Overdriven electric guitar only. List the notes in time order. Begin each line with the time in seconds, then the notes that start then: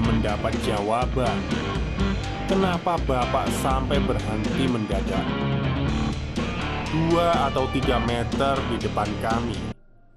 0.03 D2 D3
0.15 D2
0.40 D2
0.63 C3 C4
1.13 muted overdriven electric guitar stroke
1.25 G2 G3
1.39 D2
1.49 D2 D3
1.62 G2 G3
1.75 D2
1.86 D2
1.98 G2 G3
2.11 G2
2.36 G2
2.60 F2 F3
3.09 muted overdriven electric guitar stroke
3.21 C3 C4
3.34 G2
3.45 G2 G3
3.56 C3 C4
3.70 G2
3.80 G2
3.92 G2 G3
4.06 G2
4.28 G2
4.53 F2 F3
5.02 muted overdriven electric guitar stroke
5.13 C3 C4
5.27 C#3 C#4
5.63 C3 C4
5.75 C#3 C#4
5.86 D2 A2 D3
6.59 D2 A2 D3
7.82 D2 A2 D3
8.54 D2 A2 D3